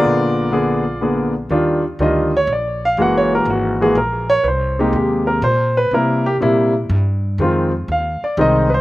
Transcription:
X:1
M:3/4
L:1/8
Q:"Swing" 1/4=122
K:Eb
V:1 name="Grand piano"
[FAd]4- [FAd] z | z2 e _d =d f | (3_g _d B _G A B d | [_c=c] E G B c _c |
B G z4 | z2 f d e [_c=c] |]
V:2 name="Grand piano"
[D,B,_CB]2 [D,B,CA] z [D,B,CA] z | [E,G,DF] z [E,G,DF] z3 | [_F,A,B,_G]3 [F,A,B,G] z2 | z [C,A,B,G]3 z2 |
[C,G,B,=E] z [C,G,B,E] z3 | [E,A,CF] z3 [E,A,CE] z |]
V:3 name="Upright bass" clef=bass
B,,,6 | E,,2 D,,2 B,,,2 | _G,,,2 A,,,2 B,,,2 | C,,2 E,,2 B,,2 |
C,2 B,,2 G,,2 | F,,2 E,, z C,,2 |]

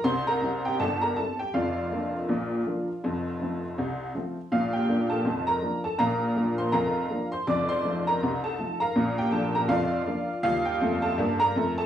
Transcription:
X:1
M:2/4
L:1/16
Q:"Swing 16ths" 1/4=81
K:Bb
V:1 name="Honky-tonk piano"
[cc'] [Bb]2 [Gg] [Aa] [Bb] [Aa] [Gg] | [Fdf]8- | [Fdf]6 z2 | [Ff] [Gg]2 [Aa]2 [Bb]2 [Aa] |
[Bfb]3 [cc'] [Bfb]3 [cc'] | [dd'] [cc']2 [Bb]2 [Aa]2 [Bfb]- | [Bfb] [Gg] [Aa] [Bb] [Fdf]4 | [Ff] [Gg]2 [Aa]2 [Bb]2 [Aa] |]
V:2 name="Honky-tonk piano" clef=bass
[C,,C,]2 [G,C=E]2 [G,,,G,,]2 [G,CE]2 | [F,,,F,,]2 [F,B,D]2 [B,,,B,,]2 [F,B,D]2 | [F,,,F,,]2 [F,A,C]2 [C,,C,]2 [F,A,C]2 | [B,,,B,,]2 [F,B,D]2 [F,,,F,,]2 [F,B,D]2 |
[B,,,B,,]2 [F,B,D]2 [F,,,F,,]2 [F,B,D]2 | [F,,,F,,]2 [F,A,E]2 [C,,C,]2 [F,A,E]2 | [B,,,B,,]2 [F,B,D]2 [F,,,F,,]2 [F,B,D]2 | [E,,G,]2 [F,,A,]2 [G,,B,]2 [F,,A,]2 |]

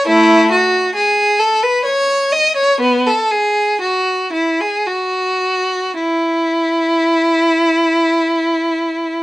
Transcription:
X:1
M:3/4
L:1/16
Q:1/4=57
K:E
V:1 name="Violin"
[A,E]2 F2 G2 A B c2 d c | B, A G2 F2 E G F4 | E12 |]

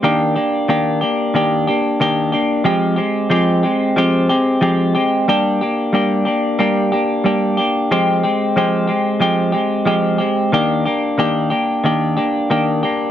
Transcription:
X:1
M:4/4
L:1/8
Q:"Swing 16ths" 1/4=92
K:Fdor
V:1 name="Clean electric guitar"
[E,B,DG] [B,DG] [E,B,DG] [B,DG] [E,B,DG] [B,DG] [E,B,DG] [B,DG] | [F,A,CG] [A,CG] [F,A,CG] [A,CG] [F,A,CG] [A,CG] [F,A,CG] [A,CG] | [G,B,DG] [B,DG] [G,B,DG] [B,DG] [G,B,DG] [B,DG] [G,B,DG] [B,DG] | [F,A,CG] [A,CG] [F,A,CG] [A,CG] [F,A,CG] [A,CG] [F,A,CG] [A,CG] |
[E,B,DG] [B,DG] [E,B,DG] [B,DG] [E,B,DG] [B,DG] [E,B,DG] [B,DG] |]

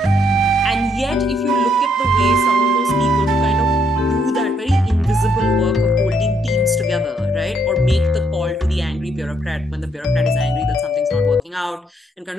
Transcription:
X:1
M:4/4
L:1/16
Q:"Swing 16ths" 1/4=84
K:Ador
V:1 name="Flute"
g6 z2 b2 c'6 | b2 a6 a2 g2 a3 z | z16 | z16 |]
V:2 name="Vibraphone"
z6 [B,FGd]2 z4 [B,FGd]4 | [CEGd]6 [CEGA]2 z6 [A,EGc]2 | c d e2 c2 d4 c6 | z8 d e f2 d2 B2 |]
V:3 name="Upright bass" clef=bass
G,,,6- G,,, z4 F,,,2 z3 | D,,6- D,, z3 F,, E,, A,,,2 ^G,,,2 | A,,,6- A,,, z G,,,3 B,,, _E,,4 | D,,6- D,, z B,,,3 A,,, z2 ^G,,,2 |]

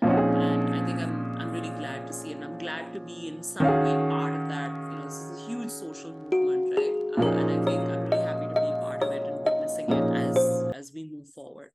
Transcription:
X:1
M:4/4
L:1/8
Q:"Swing 16ths" 1/4=67
K:Bbm
V:1 name="Kalimba"
z8 | z6 G A | B d e e d e d c |]
V:2 name="Upright piano"
[B,,F,CDEGA]8 | [E,DGAf]8 | [B,,F,B,DEA]6 [B,,F,B,DEA]2 |]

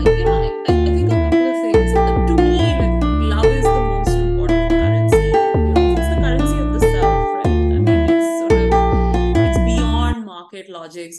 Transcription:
X:1
M:4/4
L:1/16
Q:1/4=142
K:Dm
V:1 name="Nylon-string guitar"
A2 G4 F4 E2 E4 | A2 G4 F2 E4 D4 | A2 G4 F4 E2 E4 | A2 G4 F2 E4 D4 |
A2 G4 F4 E2 E4 | A2 G4 F2 E4 D4 |]
V:2 name="808-style bass" clef=bass
D,,,2 A,,, D,,, z2 D,,3 A,,3/2 D,,3/2 z4 | B,,,4 B,,,4 B,, B,,, B,,,3 D,,3 | D,,,6 D,,,6- D,,, A,,3 | G,,,2 z2 D,,3 B,,,3/2 D,,3/2 G,,,4 B,,,2 |
D,,,2 A,,, D,,, z2 D,,3 A,,3/2 D,,3/2 z4 | B,,,4 B,,,4 B,, B,,, B,,,3 D,,3 |]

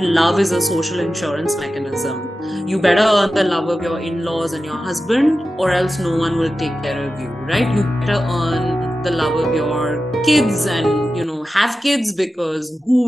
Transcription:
X:1
M:4/4
L:1/16
Q:1/4=64
K:Blyd
V:1 name="Nylon-string guitar"
F G A2 G2 G2 A4 G2 F2- | F6 E F6- F z2 | z4 F3 A B3 A G2 G2 |]
V:2 name="Grand piano"
z16 | z12 f d3 | z16 |]
V:3 name="Grand piano" clef=bass
G,,2 D,2 F,4 B,2 D,2 F,2 D,2 | F,,2 C,2 A,4 C,,2 G,,2 C,4 | [B,,,B,,]8 [F,B,D]4 [F,B,D]4 |]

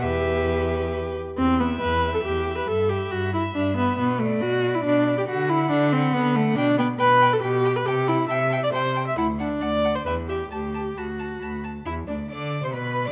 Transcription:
X:1
M:3/4
L:1/16
Q:1/4=138
K:Em
V:1 name="Violin"
e8 z4 | z2 g4 g4 g2 | b2 b4 b4 b2 | z2 b4 b4 b2 |
b2 b4 b4 b2 | [K:Clyd] b2 b2 b2 b2 b2 b2 | a2 a2 a2 a2 a2 a2 | a2 a2 a2 a2 g2 g2 |
a2 a2 b2 a2 b2 a2 | e2 d2 d'3 c' b3 d' |]
V:2 name="Violin"
B8- B2 z2 | z2 e4 e4 e2 | e2 e4 e4 e2 | z2 d4 d4 d2 |
f2 f4 f4 f2 | [K:Clyd] g2 g2 g2 g2 g2 g2 | g2 g2 g2 g2 g2 g2 | f2 f2 f2 f2 e2 e2 |
a2 a2 a2 a2 a2 a2 | E2 D2 d3 c B3 d |]
V:3 name="Viola"
G8- G2 z2 | C2 B,2 B3 A G3 B | A2 G2 F2 E2 D2 B,2 | B,2 A,2 F3 E D3 G |
F2 E2 D2 C2 B,2 A,2 | [K:Clyd] D2 B,2 B3 A G3 B | G2 E2 e3 d c3 e | E2 D2 d3 c B2 G2 |
G4 F6 z2 | E2 D2 d3 c B3 d |]
V:4 name="Cello" clef=bass
E,,8- E,,2 z2 | E,,4 E,,4 E,,4 | G,,4 G,,4 G,,4 | B,,4 B,,4 B,,4 |
D,4 D,4 D,4 | [K:Clyd] B,,4 B,,4 B,,4 | C,4 C,4 C,4 | D,,4 D,,4 E,,4 |
D,,4 D,,4 D,,4 | E,,2 D,,2 D,3 C, B,,3 D, |]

